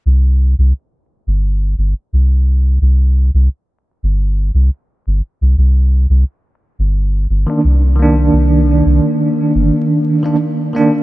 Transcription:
<<
  \new Staff \with { instrumentName = "Tine electric piano" } { \time 4/4 \key c \minor \tempo 4 = 87 r1 | r1 | r2 r8. <ees bes d'>16 r8 <ees bes d'>8~ | <ees bes d'>2~ <ees bes d'>8. <ees bes d'>16 r8 <ees bes d'>8 | }
  \new Staff \with { instrumentName = "Sub bass" } { \clef bass \time 4/4 \key c \minor c,8. c,16 r8. g,,8. g,,16 r16 c,4 | c,8. c,16 r8. g,,8. c,16 r8 g,,16 r16 c,16 | c,8. c,16 r8. g,,8. g,,16 r16 c,4 | c,8. c,16 r8. g,,16 r2 | }
>>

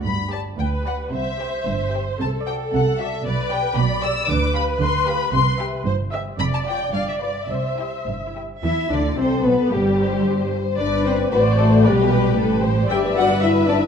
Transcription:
<<
  \new Staff \with { instrumentName = "Violin section" } { \time 2/4 \key g \major \tempo 4 = 113 b''8 a''8 g''8 fis''8 | e''4. r8 | a''8 g''8 fis''8 e''8 | d''8 g''8 b''8 e'''8 |
\key c \major d'''8 b''8 c'''8 b''8 | c'''8 r4. | b''16 a''16 g''8 f''16 e''16 d''8 | c''4 r4 |
r4 a'4 | g'8 c''4. | b'4 fis'4 | g'8 b'8 a'8 g'8 |
\key e \dorian b'2 | }
  \new Staff \with { instrumentName = "Viola section" } { \time 2/4 \key g \major << { r4 b'4 | c''2 | a'2 | b'4 d''4 |
\key c \major b'2~ | b'4 c''8 e''8 | d''4 d''4 | e''4. r8 |
e'8 d'8 c'8 b8 | g4. r8 | d''4 c''4 | b'2 |
\key e \dorian e''2 | } \\ { r2 | r2 | r2 | r2 |
r2 | r2 | r2 | r2 |
r2 | r2 | b'4 d''4 | d''8 b'8 b'8 c''8 |
d''4 e''4 | } >> }
  \new Staff \with { instrumentName = "Violin section" } { \time 2/4 \key g \major r8 <g' d''>8 r8 <g' d''>8 | r8 <g' c''>8 r8 <g' c''>8 | r8 <fis' d''>8 r8 <fis' d''>8 | r8 <g' d''>8 r8 <g' d''>8 |
\key c \major r8 <g' f''>8 r8 <g' f''>8 | r8 <g' e''>8 r8 <g' e''>8 | r8 <f' d''>8 r8 <f' b'>8 | r8 <e' g'>8 r8 <e' g'>8 |
e''8 d''8 c''8 b'8 | g'4. r8 | d''8 c''8 b'8 a'8 | g'4. r8 |
\key e \dorian g''8 fis''8 e''8 d''8 | }
  \new Staff \with { instrumentName = "French horn section" } { \time 2/4 \key g \major r2 | r2 | r2 | r2 |
\key c \major r2 | r2 | r2 | r2 |
e'8 d'8 c'8 b8 | g4. r8 | d'8 c'8 b8 a8 | g4. r8 |
\key e \dorian g'8 fis'8 e'8 d'8 | }
  \new Staff \with { instrumentName = "Cello section" } { \clef bass \time 2/4 \key g \major g,4 d,4 | c4 g,4 | c4 c4 | b,4 b,4 |
\key c \major d4 d4 | c4 g,4 | f,4 g,4 | c4 g,4 |
e8 d8 c8 b,8 | g,4. r8 | g,4 a,4 | b,4 a,4 |
\key e \dorian g,2 | }
  \new Staff \with { instrumentName = "Double bass section" } { \clef bass \time 2/4 \key g \major g,,4 d,4 | c,4 g,,4 | c,4 c,4 | b,,4 b,,4 |
\key c \major d,4 d,4 | c,4 g,,4 | f,,4 g,,4 | c,4 g,,4 |
e,8 d,8 c,8 b,,8 | g,,4. r8 | g,,4 a,,4 | b,,4 a,,4 |
\key e \dorian g,,2 | }
>>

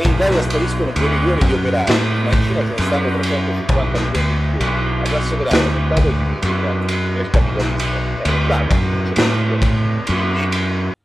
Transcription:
<<
  \new Staff \with { instrumentName = "Fingered electric bass" } { \clef bass \time 4/4 \key b \minor \tempo 4 = 66 b,,4 d,8 fis,8 a,4 fis,4 | b,,8 d,8 b,,4 d,4 fis,4 | b,,4 d,8 fis,8 a,4 fis,4 | }
  \new DrumStaff \with { instrumentName = "Drums" } \drummode { \time 4/4 <bd cymr>16 sn16 cymr8 cymr8 <bd cymr>8 <cymr sn>8 <bd cymr>8 cymr8 cymr8 | <bd cymr>16 sn16 cymr8 cymr8 cymr8 <cymr sn>8 <bd cymr>8 cymr8 cymr8 | <bd cymr>16 sn16 cymr8 cymr8 <bd cymr>8 <cymr sn>8 <bd cymr>8 cymr8 cymr8 | }
>>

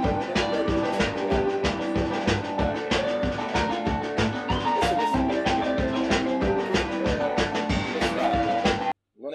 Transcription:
<<
  \new Staff \with { instrumentName = "Clean electric guitar" } { \time 4/4 \key g \major \tempo 4 = 188 g''8 r8 d''2 bes'8 g'8 | g'4 r2. | r4 d''2 bes'8 f'8 | fis'4 r4 c'''8 bes''8 f''8 bes''8 |
g''8 d''8 g''8 d''8 c''8 d''8 cis''8 c''8 | g'8 bes'8 b'2 r4 | r4. <d'' f''>8 <d'' f''>8 <d'' f''>8 <b' g''>8 <b' g''>8 | }
  \new Staff \with { instrumentName = "Honky-tonk piano" } { \time 4/4 \key g \major <b' d'' g''>8 <b' d'' g''>8 <b' d'' g''>8 <b' d'' g''>8 <b' d'' g''>8 <b' d'' g''>8 <b' d'' g''>8 <b' d'' g''>8 | <b' d'' g''>8 <b' d'' g''>8 <b' d'' g''>8 <b' d'' g''>8 <b' d'' g''>8 <b' d'' g''>8 <b' d'' g''>8 <b' d'' g'' b''>8 | <a' d'' fis''>8 <a' d'' fis''>8 <a' d'' fis''>8 <a' d'' fis''>8 <a' d'' fis''>8 <a' d'' fis''>8 <a' d'' fis''>8 <a' d'' fis''>8 | <a' d'' fis''>8 <a' d'' fis''>8 <a' d'' fis''>8 <a' d'' fis''>8 <a' d'' fis''>8 <a' d'' a''>8 <a' d'' fis''>8 <a' d'' fis''>8 |
<c'' e'' g''>8 <c'' e'' g''>8 <c'' e'' a''>8 <c'' e'' g''>8 <c'' e'' g''>8 <c'' e'' g''>8 <c'' e'' g''>8 <c'' e'' g''>8 | <b' d'' g''>8 <b' d'' fis''>8 <b' d'' g''>8 <b' d'' g''>8 <a' d'' fis''>8 <a' d'' fis''>8 <a' d'' fis''>8 <a' d'' fis''>8 | r1 | }
  \new Staff \with { instrumentName = "Steel-string acoustic guitar" } { \time 4/4 \key g \major <g, d g b d' g'>8 <g b d' g'>8 <g, d g b d' g'>8 <g b d' g'>8 <g b d' g'>8 <g b d' g'>8 <g, d g b d' g'>8 <g b d' g'>8 | <g, d g b d' g'>8 <g b d' g'>8 <g, d g b d' g'>8 <g b d' g'>8 <g b d' g'>8 <g b d' g'>8 <g, d g b d' g'>8 <g b d' g'>8 | <d a d' fis' a'>8 <d' fis' a'>8 <d a d' fis' a'>8 <d' fis' a'>8 <a d' fis' a'>8 <d' fis' a'>8 <d a d' fis' a'>8 <d' fis' a'>8 | <d a d' fis' a'>8 <d' fis' a'>8 <d a d' fis' a'>8 <d' fis' a'>8 <a d' fis' a'>8 <d' fis' a'>8 <d a d' fis' a'>8 <d' fis' a'>8 |
<c g c' e' g'>8 <c' e' g'>8 <c g c' e' g'>8 <c' e' g'>8 <g c' e' g'>8 <c' e' g'>8 <c g c' e' g'>8 <c' e' g'>8 | <g, d g b d' g'>8 <g b d' g'>8 <g, d g b d' g'>8 <g b d' g'>8 <a d' fis' a'>8 <d' fis' a'>8 <d a d' fis' a'>8 <d' fis' a'>8 | <g, d g b d' g'>8 <g b d' g'>8 <g, d g b d' g'>8 <g b d' g'>8 <g b d' g'>8 <g b d' g'>8 <g, d g b d' g'>8 <g b d' g'>8 | }
  \new Staff \with { instrumentName = "Clean electric guitar" } { \clef bass \time 4/4 \key g \major <g, d>8 <g, d>8 <g, e>8 <g, e>8 <g, e>8 <g, e>8 <g, d>8 <g, d>8 | <g, d>8 <g, d>8 <g, e>8 <g, e>8 <g, e>8 <g, e>8 <g, d>8 <g, d>8 | <d a>8 <d a>8 <d b>8 <d b>8 <d b>8 <d b>8 <d a>8 <d a>8 | <d a>8 <d a>8 <d b>8 <d b>8 <d b>8 <d b>8 <d a>8 <d a>8 |
<c g>8 <c g>8 <c a>8 <c a>8 <c a>8 <c a>8 <c g>8 <c g>8 | <g, d>8 <g, d>8 <g, e>8 <g, e>8 <d a>8 <d b>8 <d a>8 <d a>8 | <g, d>8 <g, d>8 <g, e>8 <g, e>8 <g, e>8 <g, e>8 g,8 <g, d>8 | }
  \new Staff \with { instrumentName = "Upright bass" } { \clef bass \time 4/4 \key g \major g,,8 r8 d,8 c,8 b,,8 g,,8 g,,8 r8 | g,,8 r8 d,8 r8 e,8 r8 g,8 r8 | d,8 r8 a,8 g,8 r8 d,8 d,8 r8 | d,8 r8 a,8 r8 b,8 r8 d8 r8 |
c,8 r8 g,8 e,8 e,8 c,8 fis,,8 r8 | g,,8 r8 c,8 r8 d,8 r8 fis,,8 r8 | g,,8 r8 d,8 c,8 b,,8 g,,8 g,,8 r8 | }
  \new DrumStaff \with { instrumentName = "Drums" } \drummode { \time 4/4 <bd sn>8 sn8 <hhp bd sn>8 sn8 <bd sn>16 sn16 sn16 sn16 <hhp bd sn>8 sn8 | <bd sn>8 sn8 <hhp bd sn>8 sn8 <bd sn>16 sn16 sn16 sn16 <hhp bd sn>8 sn8 | <bd sn>8 sn8 <hhp bd sn>8 sn8 <bd sn>16 sn16 sn16 sn16 <hhp bd sn>8 sn8 | <bd sn>8 sn8 <hhp bd sn>8 sn8 <bd sn>16 sn16 sn16 sn16 <hhp bd sn>8 sn8 |
<bd sn>8 sn8 <hhp bd sn>8 sn8 <bd sn>16 sn16 sn16 sn16 <hhp bd sn>8 sn8 | <bd sn>8 sn8 <hhp bd sn>8 sn8 <bd sn>4 <hhp bd sn>8 sn8 | <cymc bd sn>8 sn8 <hhp bd sn>8 sn8 <bd sn>16 sn16 sn16 sn16 <hhp bd sn>8 sn8 | }
>>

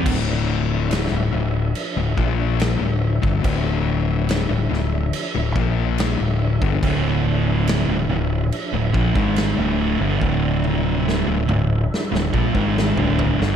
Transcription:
<<
  \new Staff \with { instrumentName = "Tonewheel organ" } { \time 4/4 \key d \minor \tempo 4 = 71 <f d' e''>1~ | <f d' e''>1~ | <f d' e''>1~ | <f d' e''>1 | }
  \new Staff \with { instrumentName = "Distorted electric guitar" } { \clef bass \time 4/4 \key d \minor <d, a, d>4~ <d, a, d>16 <d, a,>16 <d, a,>8 r16 <d, a,>16 <bes, f bes>8. <d, a,>8 <g, d>16 | <d, a, d>4~ <d, a, d>16 <d, a,>16 <d, a,>8 r16 <d, a,>16 <bes, f bes>8. <d, a,>8 <g, d>16 | <d, a, d>4~ <d, a, d>16 <d, a,>16 <d, a,>8 r16 <d, a,>16 <bes, f>16 <gis, ees gis>8 <d, a, d>8 <g, d>16 | <d, a, d>4~ <d, a, d>16 <d, a,>16 <d, a,>8 r16 <d, a,>16 <bes, f>16 <gis, ees gis>8 <d, a, d>8 <g, d>16 | }
  \new Staff \with { instrumentName = "Distorted electric guitar" } { \clef bass \time 4/4 \key d \minor r1 | r1 | <d, a, d>4~ <d, a, d>16 <d, a,>16 <d, a,>8 r16 <d, a,>16 <bes, f>16 <gis, ees gis>8 <d, a, d>8 <g, d>16 | <d, a, d>4~ <d, a, d>16 <d, a,>16 <d, a,>8 r16 <d, a,>16 <bes, f>16 <gis, ees gis>8 <d, a, d>8 <g, d>16 | }
  \new Staff \with { instrumentName = "Fingered electric bass" } { \clef bass \time 4/4 \key d \minor d,,4~ d,,16 d,,16 d,,8 r16 d,,16 bes,,8. d,,8 g,,16 | d,,4~ d,,16 d,,16 d,,8 r16 d,,16 bes,,8. d,,8 g,,16 | d,,4~ d,,16 d,,16 d,,8 r16 d,,16 bes,,16 gis,,8 d,,8 g,,16 | d,,4~ d,,16 d,,16 d,,8 r16 d,,16 bes,,16 gis,,8 d,,8 g,,16 | }
  \new DrumStaff \with { instrumentName = "Drums" } \drummode { \time 4/4 <cymc bd>4 <cymc sn>4 cymc8 bd8 <cymc sn>8. bd16 | <cymc bd>4 <cymc sn>8 sn8 cymc8 bd8 <cymc sn>8. bd16 | <cymc bd>4 <cymc sn>4 cymc8 bd16 bd16 <cymc sn>4 | bd8 tommh8 sn8 toml8 sn16 sn16 bd16 bd16 sn16 tomfh16 tomfh16 sn16 | }
>>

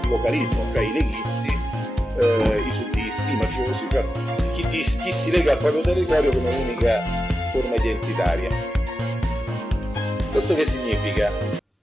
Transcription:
<<
  \new Staff \with { instrumentName = "Violin section" } { \time 4/4 \key bes \minor \tempo 4 = 124 <aes'' c'''>8. <aes'' c'''>8. <aes'' c'''>8. <aes'' c'''>8. <aes'' c'''>8. r16 | r8 <c''' ees'''>8. <aes'' c'''>8. <ges'' bes''>4.~ <ges'' bes''>16 r16 | <des'' f''>8. <des'' f''>8. <des'' f''>8. <des'' f''>8. <des'' f''>8. r16 | r8 <f'' a''>8. <a' f''>8. <a' f''>4.~ <a' f''>16 r16 |
<des'' bes''>8. <des'' bes''>8. <des'' bes''>8. <des'' bes''>8. <des'' bes''>8. r16 | r8 <c'' aes''>8. <aes' f''>8. <c'' ees''>4.~ <c'' ees''>16 r16 | }
  \new Staff \with { instrumentName = "String machine" } { \time 4/4 \key bes \minor << { <bes des' c'''>1 | <ees' aes'>1 | <bes des'' c'''>1 | <f a' c''>1 |
<bes des'' c'''>1 | <ees' aes'>1 | } \\ { f'1 | c'1 | f'1~ | f'1~ |
f'1 | c'1 | } >> }
  \new Staff \with { instrumentName = "Analog polysynth" } { \time 4/4 \key bes \minor <bes des' f' c''>8 <bes des' f' c''>4 <bes des' f' c''>16 r8. <bes des' f' c''>16 r8. <aes c' ees' c''>8~ | <aes c' ees' c''>8 <aes c' ees' c''>4 <aes c' ees' c''>16 r8. <aes c' ees' c''>16 r8. <bes des' f' c''>8~ | <bes des' f' c''>8 <bes des' f' des''>4 <bes des' f' c''>16 r8. <bes des' f' c''>16 r8. <a c' f' c''>8~ | <a c' f' c''>8 <a c' f' c''>4 <a c' f' c''>16 r8. <a c' f' c''>16 r8. <bes des' f' c''>8~ |
<bes des' f' c''>8 <bes des' f' des''>4 <bes des' f' c''>16 r8. <bes des' f' c''>16 r8. <aes c' ees' c''>8~ | <aes c' ees' c''>8 <aes c' ees' c''>4 <aes c' ees' c''>16 r8. <aes c' ees' c''>16 <aes c' ees' c''>16 r16 <aes c' ees' bes'>16 <bes des' f' c''>8 | }
  \new Staff \with { instrumentName = "Analog synth bass" } { \clef bass \time 4/4 \key bes \minor bes,,8 bes,8 bes,,8 bes,8 bes,,8 bes,8 bes,,8 bes,8 | aes,,8 aes,8 aes,,8 aes,8 aes,,8 aes,8 aes,,8 aes,8 | bes,,8 bes,8 bes,,8 bes,8 bes,,8 bes,8 bes,,8 bes,8 | f,8 f,,8 f,8 f,,8 f,8 f,,8 f,8 f,,8 |
bes,,8 bes,8 bes,,8 bes,8 bes,,8 bes,8 bes,,8 bes,8 | aes,,8 aes,8 aes,,8 aes,8 aes,,8 aes,8 aes,,8 aes,8 | }
  \new DrumStaff \with { instrumentName = "Drums" } \drummode { \time 4/4 <hh bd>16 hh16 hho16 hh16 <hh bd sn>16 hh16 <hho bd>16 hh16 <hh bd>16 hh16 hho16 hh16 <hh bd sn>16 hh16 hho16 hh16 | <hh bd>16 hh16 hho16 hh16 <hh bd sn>16 hh16 hho16 hh16 <hh bd>16 hh16 hho16 hh16 <hh bd sn>16 hh16 hho16 hh16 | <hh bd>16 hh16 hho16 hh16 <hh bd sn>16 hh16 <hho bd>16 hh16 <hh bd>16 hh16 hho16 hh16 <hh bd sn>16 hh16 hho16 hh16 | <hh bd>16 hh16 hho16 hh16 <hh bd sn>16 hh16 hho16 hh16 <hh bd>16 hh16 hho16 hh16 <hh bd sn>16 hh16 hho16 hh16 |
<hh bd>16 hh16 hho16 hh16 <hh bd sn>16 hh16 <hho bd>16 hh16 <hh bd>16 hh16 hho16 hh16 <hh bd sn>16 hh16 hho16 hh16 | <hh bd>16 hh16 hho16 hh16 <hh bd sn>16 hh16 hho16 hh16 <hh bd>16 hh16 <hho bd>16 hh16 <hh bd sn>16 hh16 hho16 <hh sn>16 | }
>>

